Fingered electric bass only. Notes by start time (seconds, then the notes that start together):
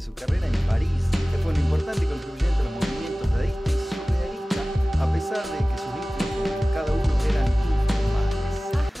0.29 F1
1.56 D#2
2.40 G#1
3.24 F1
4.94 D#2
6.87 F1
7.05 G#1
8.32 F1